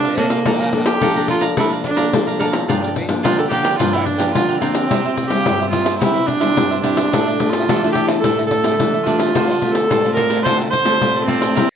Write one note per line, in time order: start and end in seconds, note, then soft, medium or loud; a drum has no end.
0.00 0.43 C3 medium
0.00 0.14 C4 medium
0.00 0.14 D4 medium
0.00 0.18 D4 loud
0.00 0.15 A4 medium
0.05 0.16 A4 soft
0.05 0.17 D5 soft
0.05 0.17 F5 medium
0.05 pandeiro soft
0.17 0.89 A#3 medium
0.17 0.36 C4 medium
0.17 0.31 D4 medium
0.17 0.36 D4 medium
0.17 0.30 A4 medium
0.17 0.36 A4 medium
0.17 0.29 D5 medium
0.17 0.28 F5 medium
0.17 pandeiro medium
0.29 0.44 A4 soft
0.29 0.44 D5 soft
0.29 0.44 F5 soft
0.29 pandeiro medium
0.45 0.99 F3 medium
0.45 0.70 A#3 soft
0.45 0.70 D4 medium
0.45 0.59 A4 medium
0.45 0.70 A4 medium
0.45 0.59 D5 medium
0.45 0.59 F5 medium
0.45 0.59 A#5 medium
0.45 pandeiro medium
0.60 0.72 D5 soft
0.60 0.72 F5 soft
0.60 0.72 A#5 medium
0.60 pandeiro soft
0.73 0.90 A#3 medium
0.73 0.90 D4 medium
0.73 0.90 A4 medium
0.73 muted cavaquinho stroke soft
0.73 pandeiro medium
0.86 1.30 G4 medium
0.86 pandeiro medium
1.01 1.55 F3 medium
1.01 1.11 A#3 medium
1.01 1.12 D4 medium
1.01 1.15 A4 medium
1.01 1.12 A4 medium
1.01 1.15 D5 medium
1.01 1.15 F5 medium
1.01 1.15 A#5 medium
1.01 pandeiro medium
1.16 1.54 A#3 medium
1.16 1.54 D4 medium
1.16 1.54 A4 medium
1.16 1.28 D5 soft
1.16 1.28 F5 soft
1.16 1.29 A#5 medium
1.16 pandeiro soft
1.28 1.43 F4 medium
1.28 1.42 A4 soft
1.28 1.41 D5 soft
1.28 1.41 F5 soft
1.28 1.40 A#5 soft
1.28 pandeiro medium
1.41 1.56 D5 medium
1.41 1.56 F5 medium
1.41 1.55 A#5 medium
1.41 pandeiro medium
1.57 2.10 F3 medium
1.57 1.84 A#3 medium
1.57 1.84 D4 medium
1.57 1.72 E4 medium
1.57 1.70 A4 medium
1.57 1.84 A4 medium
1.57 1.70 D5 medium
1.57 1.71 F5 medium
1.57 1.70 A#5 medium
1.57 pandeiro medium
1.72 1.84 D5 soft
1.72 1.83 F5 soft
1.72 1.84 A#5 soft
1.72 pandeiro soft
1.84 2.37 D4 medium
1.84 muted cavaquinho stroke soft
1.84 pandeiro medium
1.96 2.08 A#3 medium
1.96 2.08 D4 medium
1.96 2.08 A4 medium
1.96 2.25 D5 medium
1.96 2.25 F5 medium
1.96 2.25 A#5 medium
1.96 pandeiro medium
2.13 2.66 F3 medium
2.13 2.36 A#3 medium
2.13 2.37 D4 medium
2.13 2.37 A4 medium
2.13 pandeiro medium
2.27 2.38 D5 soft
2.27 2.39 F5 soft
2.27 2.40 A#5 soft
2.27 pandeiro soft
2.39 2.58 A#3 medium
2.39 2.59 D4 medium
2.39 2.53 A4 medium
2.39 2.59 A4 medium
2.39 2.52 D5 medium
2.39 2.52 F5 medium
2.39 2.51 A#5 medium
2.39 pandeiro medium
2.52 2.67 D5 soft
2.52 2.67 F5 soft
2.52 2.66 A#5 soft
2.52 pandeiro medium
2.68 3.21 G2 medium
2.68 3.06 F3 soft
2.68 3.06 A#3 medium
2.68 3.06 D4 medium
2.68 2.81 F4 medium
2.68 2.82 A#4 medium
2.68 2.82 D5 medium
2.68 2.81 G5 medium
2.68 pandeiro medium
2.82 2.94 A#4 soft
2.82 2.94 D5 soft
2.82 2.95 G5 soft
2.82 pandeiro soft
2.95 muted cavaquinho stroke soft
2.95 pandeiro medium
3.08 3.47 F3 medium
3.08 3.47 A#3 medium
3.08 3.47 D4 medium
3.08 pandeiro medium
3.23 3.77 D3 medium
3.23 3.36 F4 medium
3.23 3.41 F4 medium
3.23 3.37 A#4 medium
3.23 3.37 D5 medium
3.23 3.36 G5 medium
3.23 pandeiro medium
3.38 3.50 A4 medium
3.38 3.49 A#4 soft
3.38 3.50 D5 soft
3.38 3.50 G5 soft
3.38 pandeiro soft
3.50 3.75 F3 medium
3.50 3.75 A#3 medium
3.50 3.75 D4 medium
3.50 3.64 F4 soft
3.50 3.77 G4 medium
3.50 3.64 A#4 medium
3.50 3.63 D5 soft
3.50 3.62 G5 soft
3.50 pandeiro medium
3.63 3.78 A#4 medium
3.63 3.78 D5 medium
3.63 3.77 G5 medium
3.63 pandeiro medium
3.79 4.33 G2 medium
3.79 4.17 F3 medium
3.79 4.17 A#3 medium
3.79 4.17 D4 medium
3.79 3.92 F4 medium
3.79 3.95 F4 medium
3.79 3.92 A#4 medium
3.79 3.92 D5 medium
3.79 3.91 G5 medium
3.79 pandeiro medium
3.93 4.08 E4 medium
3.93 4.05 A#4 soft
3.93 4.05 D5 soft
3.93 4.05 G5 soft
3.93 pandeiro soft
4.05 4.34 D4 medium
4.05 muted cavaquinho stroke soft
4.05 pandeiro medium
4.18 4.57 F3 medium
4.18 4.57 A#3 medium
4.18 4.58 D4 medium
4.18 4.47 A#4 medium
4.18 4.47 D5 medium
4.18 4.46 G5 medium
4.18 pandeiro medium
4.35 4.88 D3 medium
4.35 4.60 F4 medium
4.35 pandeiro medium
4.48 4.61 A#4 soft
4.48 4.61 D5 soft
4.48 4.61 G5 soft
4.48 pandeiro soft
4.60 4.86 F3 medium
4.60 4.86 A#3 medium
4.60 5.30 C4 medium
4.60 4.86 D4 medium
4.60 4.75 F4 medium
4.60 4.74 A#4 medium
4.60 4.73 D5 medium
4.60 4.73 G5 medium
4.60 pandeiro medium
4.74 4.89 A#4 soft
4.74 4.89 D5 soft
4.74 4.88 G5 soft
4.74 pandeiro medium
4.91 5.44 C3 medium
4.91 5.17 G3 soft
4.91 5.17 C4 medium
4.91 5.04 E4 medium
4.91 5.17 E4 medium
4.91 5.04 G4 medium
4.91 5.04 C5 medium
4.91 5.04 E5 medium
4.91 pandeiro medium
5.05 5.16 G4 soft
5.05 5.16 C5 soft
5.05 5.16 E5 soft
5.05 pandeiro soft
5.17 muted cavaquinho stroke soft
5.17 pandeiro medium
5.28 5.69 G3 medium
5.28 5.69 C4 medium
5.28 5.69 E4 medium
5.28 5.70 G4 medium
5.28 pandeiro medium
5.45 5.99 G2 medium
5.45 5.59 E4 medium
5.45 5.59 G4 medium
5.45 5.59 C5 medium
5.45 5.59 E5 medium
5.45 pandeiro medium
5.60 5.71 G4 soft
5.60 5.72 C5 soft
5.60 5.72 E5 soft
5.60 pandeiro soft
5.71 5.90 G3 medium
5.71 5.90 C4 medium
5.71 5.86 E4 soft
5.71 5.91 E4 medium
5.71 5.98 F4 medium
5.71 5.85 G4 soft
5.71 5.85 C5 soft
5.71 5.83 E5 medium
5.71 pandeiro medium
5.85 6.00 G4 soft
5.85 6.00 C5 medium
5.85 5.99 E5 medium
5.85 pandeiro medium
6.00 6.55 C3 medium
6.00 6.39 G3 medium
6.00 6.40 C4 medium
6.00 6.29 E4 medium
6.00 6.14 E4 medium
6.00 6.40 E4 medium
6.00 6.14 G4 medium
6.00 6.15 C5 medium
6.00 6.14 E5 medium
6.00 pandeiro medium
6.15 6.27 G4 soft
6.15 6.27 C5 soft
6.15 6.27 E5 medium
6.15 pandeiro soft
6.27 6.82 D4 medium
6.27 muted cavaquinho stroke soft
6.27 pandeiro medium
6.40 6.80 G3 medium
6.40 6.80 C4 medium
6.40 6.80 E4 medium
6.40 6.69 G4 soft
6.40 6.69 C5 medium
6.40 6.69 E5 medium
6.40 pandeiro medium
6.57 7.10 G2 medium
6.57 pandeiro medium
6.71 6.83 G4 soft
6.71 6.83 C5 soft
6.71 6.84 E5 soft
6.71 pandeiro soft
6.82 7.08 G3 medium
6.82 7.08 C4 medium
6.82 7.52 D4 medium
6.82 6.97 E4 medium
6.82 7.08 E4 medium
6.82 6.97 G4 medium
6.82 6.97 C5 medium
6.82 6.96 E5 medium
6.82 pandeiro medium
6.97 7.12 G4 soft
6.97 7.11 C5 soft
6.97 7.11 E5 soft
6.97 pandeiro medium
7.12 7.66 A2 medium
7.12 7.36 A3 soft
7.12 7.25 D4 medium
7.12 7.37 D4 soft
7.12 7.37 E4 medium
7.12 7.26 A4 medium
7.12 7.26 D5 medium
7.12 7.26 E5 medium
7.12 pandeiro medium
7.27 7.39 A4 soft
7.27 7.39 D5 soft
7.27 7.40 E5 soft
7.27 pandeiro soft
7.40 7.77 A3 medium
7.40 7.77 D4 medium
7.40 7.78 E4 medium
7.40 muted cavaquinho stroke soft
7.40 pandeiro medium
7.51 7.92 F4 medium
7.51 pandeiro medium
7.68 8.21 E3 medium
7.68 7.81 D4 medium
7.68 7.81 A4 medium
7.68 7.82 D5 medium
7.68 7.82 E5 medium
7.68 pandeiro medium
7.83 8.20 A3 medium
7.83 8.20 D4 medium
7.83 8.20 E4 medium
7.83 7.94 A4 soft
7.83 7.95 D5 soft
7.83 7.95 E5 soft
7.83 pandeiro soft
7.93 8.08 D4 soft
7.93 8.06 G4 medium
7.93 8.08 A4 soft
7.93 8.07 D5 soft
7.93 8.06 E5 soft
7.93 pandeiro medium
8.08 8.22 A4 soft
8.08 8.22 D5 medium
8.08 8.22 E5 medium
8.08 pandeiro medium
8.21 8.77 A2 medium
8.21 8.37 D4 medium
8.21 8.46 A4 loud
8.21 8.37 A4 medium
8.21 pandeiro medium
8.25 8.61 A3 medium
8.25 8.62 D4 medium
8.25 8.62 E4 medium
8.25 8.37 D5 medium
8.25 8.37 E5 medium
8.38 8.50 A4 soft
8.38 8.50 D5 soft
8.38 8.50 E5 soft
8.38 pandeiro soft
8.47 9.05 A4 loud
8.47 muted cavaquinho stroke soft
8.51 pandeiro medium
8.63 8.74 A3 medium
8.63 8.74 D4 medium
8.63 8.75 E4 medium
8.63 8.92 A4 medium
8.63 8.91 D5 medium
8.63 8.91 E5 medium
8.63 pandeiro medium
8.80 9.32 E3 medium
8.80 8.96 A3 medium
8.80 8.96 D4 medium
8.80 8.96 E4 medium
8.80 pandeiro medium
8.94 9.05 A4 soft
8.94 9.06 D5 soft
8.94 9.06 E5 soft
8.94 pandeiro soft
9.04 9.32 A3 medium
9.04 9.19 D4 medium
9.04 9.32 D4 medium
9.04 9.32 E4 medium
9.04 9.74 F4 medium
9.04 9.19 A4 medium
9.04 9.18 D5 medium
9.04 9.17 E5 medium
9.04 pandeiro medium
9.19 9.33 A4 soft
9.19 9.33 D5 soft
9.19 9.33 E5 soft
9.19 pandeiro medium
9.35 9.88 D3 medium
9.35 9.52 A3 medium
9.35 9.52 C4 medium
9.35 9.47 F4 medium
9.35 9.52 F4 medium
9.35 9.48 A4 medium
9.35 9.48 C5 medium
9.35 9.48 D5 medium
9.35 pandeiro medium
9.50 9.61 A4 soft
9.50 9.61 C5 soft
9.50 9.61 D5 soft
9.50 pandeiro soft
9.62 9.99 A3 medium
9.62 10.00 C4 medium
9.62 10.00 F4 medium
9.62 muted cavaquinho stroke soft
9.62 pandeiro medium
9.72 10.14 A4 loud
9.72 pandeiro medium
9.90 10.43 A2 medium
9.90 10.03 F4 medium
9.90 10.03 A4 medium
9.90 10.04 C5 medium
9.90 10.03 D5 medium
9.90 pandeiro medium
10.05 10.42 A3 medium
10.05 10.42 C4 medium
10.05 10.42 F4 medium
10.05 10.16 A4 soft
10.05 10.16 C5 soft
10.05 10.17 D5 soft
10.05 pandeiro soft
10.15 10.30 F4 soft
10.15 10.30 A4 medium
10.15 10.42 A#4 loud
10.15 10.29 C5 soft
10.15 10.29 D5 medium
10.15 pandeiro medium
10.30 10.44 A4 medium
10.30 10.44 C5 medium
10.30 10.44 D5 medium
10.30 pandeiro medium
10.44 10.99 D3 medium
10.44 10.72 A3 medium
10.44 10.72 C4 medium
10.44 10.58 F4 medium
10.44 10.72 F4 medium
10.44 10.58 A4 medium
10.44 10.57 C5 loud
10.44 10.59 C5 medium
10.44 10.59 D5 medium
10.44 pandeiro medium
10.60 10.72 A4 soft
10.60 10.72 C5 soft
10.60 10.72 D5 soft
10.60 pandeiro soft
10.71 11.24 C5 loud
10.71 muted cavaquinho stroke soft
10.71 pandeiro medium
10.85 10.96 A3 medium
10.85 10.96 C4 medium
10.85 10.96 F4 medium
10.85 11.14 A4 medium
10.85 11.14 C5 medium
10.85 11.13 D5 medium
10.85 pandeiro medium
11.01 11.54 A2 medium
11.01 11.25 A3 medium
11.01 11.25 C4 medium
11.01 11.25 F4 medium
11.01 pandeiro medium
11.16 11.27 A4 soft
11.16 11.28 C5 soft
11.16 11.28 D5 soft
11.16 pandeiro soft
11.26 11.46 A3 medium
11.26 11.69 C4 loud
11.26 11.46 C4 medium
11.26 11.41 F4 medium
11.26 11.47 F4 medium
11.26 11.41 A4 medium
11.26 11.40 C5 medium
11.26 11.40 D5 medium
11.26 pandeiro medium
11.41 11.55 A4 soft
11.41 11.55 C5 soft
11.41 11.54 D5 soft
11.41 pandeiro medium
11.55 11.69 C3 medium
11.55 11.69 G3 medium
11.55 11.69 A#3 medium
11.55 11.69 E4 medium
11.55 11.69 A#4 medium
11.55 11.69 C5 medium
11.55 11.69 E5 medium
11.55 pandeiro medium